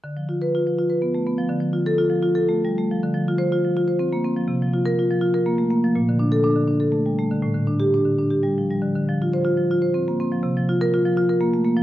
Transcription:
X:1
M:6/8
L:1/16
Q:3/8=81
K:Dm
V:1 name="Marimba"
z3 =B2 z6 z | z3 A2 z6 z | z3 c2 z6 z | z3 B2 z6 z |
z3 A2 z6 z | z3 G2 z6 z | z3 c2 z6 z | z3 B2 z6 z |]
V:2 name="Marimba"
D, F, F2 F F, F =B =B, A, B, F, | D, F, F2 F F, F A A, G, A, F, | D, F, F2 F F, F c C B, C F, | C, F, F2 F F, F B B, A, B, F, |
B,, D, D2 D D, D A A, G, A, D, | A,, D, D2 D D, D G G, F, G, D, | D, F, F2 F F, F c C B, C F, | C, F, F2 F F, F B B, A, B, F, |]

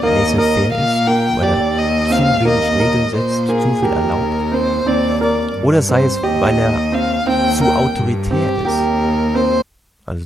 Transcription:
X:1
M:7/8
L:1/8
Q:1/4=87
K:Cm
V:1 name="Violin"
e e f g d e f | e2 c A B2 c | d d z c e2 f | g g z G B2 c |]
V:2 name="Grand piano"
B, B2 B, G2 C | B, B2 B, G2 C | C B2 C G2 C | C B2 C G2 C |]
V:3 name="Cello" clef=bass
E,,2 B,,2 E,,3 | E,,2 B,,2 E,,3 | E,,2 G,,2 E,,3 | E,,2 G,,2 E,,3 |]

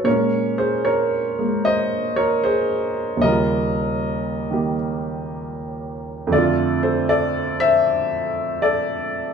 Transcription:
X:1
M:4/4
L:1/8
Q:"Swing" 1/4=77
K:Bblyd
V:1 name="Upright piano"
[B_d] [_Ac] [Bd]2 [c_e] [Bd] [Ac]2 | [B_e]4 z4 | [Ad] [Ac] [Ad] [ce]3 [Ad]2 |]
V:2 name="Upright piano" clef=bass
[B,,_A,_D]3 [A,B,]4- [A,B,] | [_E,,_D,G,F]3 [_E,B,G]4- [E,B,G] | [F,,D,A,F]8 |]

